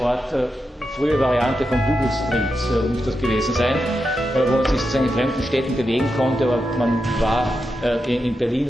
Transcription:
0.82 pedal steel guitar C#5
1.10 upright bass A1, steel-string acoustic guitar A3 B3 E4 B4, clarinet B4, pedal steel guitar D5
1.40 upright bass F#1, steel-string acoustic guitar A3 B3 E4 B4, clarinet B4, pedal steel guitar E5
1.71 upright bass G#1, steel-string acoustic guitar A3 B3 E4 B4, clarinet E5, pedal steel guitar G#5
2.02 upright bass A1, steel-string acoustic guitar A3 B3 E4 B4
2.20 honky-tonk piano F#3 B3 D4 F#4
2.32 upright bass B1, steel-string acoustic guitar B2 F#3 B3 D4 F#4, clarinet D5, pedal steel guitar F#5
2.51 clarinet B4, pedal steel guitar D5
2.63 steel-string acoustic guitar B2 F#3 B3 D4 F#4
2.80 honky-tonk piano F#3 B3 D4 F#4
2.94 upright bass F#1, steel-string acoustic guitar B2 F#3 B3 D4 F#4
3.24 steel-string acoustic guitar B2 F#3 B3 D4 F#4, clarinet F#4, pedal steel guitar C#5
3.55 upright bass E2, steel-string acoustic guitar E3 G#3 B3 E4 G#4, clarinet B4, pedal steel guitar D5
3.73 honky-tonk piano G#3 B3 E4 G#4, clarinet B4, pedal steel guitar E5
3.86 steel-string acoustic guitar E3 G#3 B3 E4 G#4
4.05 clarinet D5, pedal steel guitar F#5
4.16 upright bass B1, steel-string acoustic guitar E3 G#3 B3 E4 G#4, clarinet B4, pedal steel guitar E5
4.35 honky-tonk piano G#3 B3 E4 F#4, clarinet B4, pedal steel guitar D5
4.47 steel-string acoustic guitar E3 G#3 B3 E4 G#4
4.77 upright bass A1, steel-string acoustic guitar C#3 E3 A3 C#4 G#4, clarinet A4, pedal steel guitar C#5
4.96 honky-tonk piano A3 C#4 E4 A4
5.08 steel-string acoustic guitar C#3 E3 A3 C#4 G#4
5.38 upright bass E2, steel-string acoustic guitar C#3 E3 A3 C#4 G#4
5.56 honky-tonk piano A3 C#4 E4 G#4
5.69 steel-string acoustic guitar C#3 E3 A3 C#4 G#4
5.87 honky-tonk piano A2
5.93 honky-tonk piano A3
5.98 upright bass A1, steel-string acoustic guitar A2 C#3 E3 A3 C#4, honky-tonk piano B3, clarinet E4, pedal steel guitar A4
6.05 honky-tonk piano C#4
6.12 honky-tonk piano A4
6.31 honky-tonk piano B4
6.39 honky-tonk piano E5
6.47 honky-tonk piano G#5
6.56 honky-tonk piano B5
6.66 honky-tonk piano E6
6.77 honky-tonk piano G#6
6.88 honky-tonk piano B6

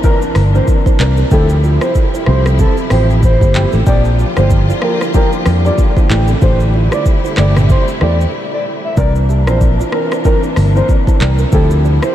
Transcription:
Already playing: string section C3 E3 A#3 D4, impact
0.03 grand piano E3 C4 D4 A#4, soft synth lead A#4, kick, shaker
0.22 kalimba D4 A#4, shaker
0.35 fingered electric bass G1, kalimba D4 A#4, cross-stick, open hi-hat, shaker
0.54 grand piano E3 C4 D4 A#4, soft synth lead C5, shaker
0.68 kick, shaker
0.86 kalimba E4 C5, kick, shaker
0.99 fingered electric bass C2, grand piano E3 C4 D4 A#4, clap
1.17 kalimba D4 A#4, shaker
1.31 fingered electric bass D2, grand piano F3 C4 E4 G4, string section F3 G3 E4, soft synth lead A4, kick, shaker
1.49 shaker
1.63 kalimba F4 D5, shaker
1.81 kalimba E4 C5, soft synth lead C5, cross-stick, shaker
1.95 kick, shaker
2.14 kalimba E4 C5, shaker
2.26 fingered electric bass C2, grand piano F3 C4 E4 G4, soft synth lead C5, cross-stick
2.46 kalimba C4 A4, cross-stick, shaker
2.59 kalimba C4 G4, soft synth lead A4, kick, shaker
2.77 shaker
2.90 fingered electric bass A1, grand piano F3 C4 E4 G4, soft synth lead C5, cross-stick, open hi-hat, shaker
3.10 shaker
3.23 soft synth lead C5, kick, shaker
3.41 fingered electric bass G1, kalimba A#3 G4, kick, shaker
3.54 grand piano F3 C4 E4 G4, clap
3.72 fingered electric bass A1, kalimba C4 A4, shaker
3.86 fingered electric bass A#1, string section D3 A#3 F4, grand piano F3 A#3 D4 G4, soft synth lead D5, kick, shaker
4.05 shaker
4.19 kalimba F4 D5, shaker
4.37 fingered electric bass G1, grand piano F3 A#3 D4 G4, kalimba E4 C5, soft synth lead C5, cross-stick, shaker
4.50 kick, shaker
4.69 kalimba F4 D5, shaker
4.82 grand piano F3 A#3 D4 G4, soft synth lead A#4, cross-stick
5.01 kalimba E4 C5, cross-stick, shaker
5.14 grand piano F3 A#3 D4 G4, soft synth lead A#4, kick, shaker
5.33 kalimba D4 A#4, shaker
5.46 fingered electric bass F2, kalimba D4 A#4, cross-stick, open hi-hat, shaker
5.64 grand piano F3 A#3 D4 G4, soft synth lead D5, shaker
5.78 kick, shaker
5.97 kalimba E4 C5, kick, shaker
6.10 fingered electric bass A1, grand piano E3 A3 D4 G4, string section G3 A3 E4, clap
6.28 kalimba C4 A4, shaker
6.42 fingered electric bass A1, grand piano E3 A3 D4 G4, soft synth lead C5, kick, shaker
6.60 shaker
6.74 kalimba F4 D5
6.92 kalimba E4 C5, soft synth lead D5, cross-stick, shaker
7.06 kick, shaker
7.24 kalimba E4 C5, shaker
7.37 fingered electric bass G1, grand piano E3 A3 D4 G4, soft synth lead D5, cross-stick, clap, shaker
7.56 kalimba C4 A4, cross-stick, mid tom, shaker
7.69 kalimba D4 G4, soft synth lead C5, kick, shaker
7.88 shaker
8.01 fingered electric bass E2, grand piano E3 A3 D4 G4, soft synth lead D5, cross-stick
8.21 shaker
8.53 soft synth lead D5
8.85 soft synth lead E5
8.97 fingered electric bass C2, string section C3 E3 A#3 D4, grand piano E3 C4 D4 A#4, soft synth lead D5, kick, shaker
9.15 shaker
9.29 kalimba G4 E5, shaker
9.47 fingered electric bass A#1, grand piano E3 C4 D4 A#4, kalimba F4 D5, soft synth lead C5, cross-stick, shaker
9.61 kick, shaker
9.79 kalimba F4 D5, shaker
9.92 grand piano E3 C4 D4 A#4, soft synth lead A#4, cross-stick
10.11 kalimba E4 C5, cross-stick, shaker
10.25 grand piano E3 C4 D4 A#4, soft synth lead A#4, kick, shaker
10.43 kalimba D4 A#4, shaker
10.56 fingered electric bass G1, kalimba D4 A#4, cross-stick, open hi-hat, shaker
10.75 grand piano E3 C4 D4 A#4, soft synth lead C5, shaker
10.89 kick, shaker
11.07 kalimba E4 C5, kick, shaker
11.20 fingered electric bass C2, grand piano E3 C4 D4 A#4, clap
11.38 kalimba D4 A#4, shaker
11.52 fingered electric bass D2, grand piano F3 C4 E4 G4, string section F3 G3 E4, soft synth lead A4, kick, shaker
11.71 shaker
11.84 kalimba F4 D5, shaker
12.02 kalimba E4 C5, soft synth lead C5, cross-stick, shaker

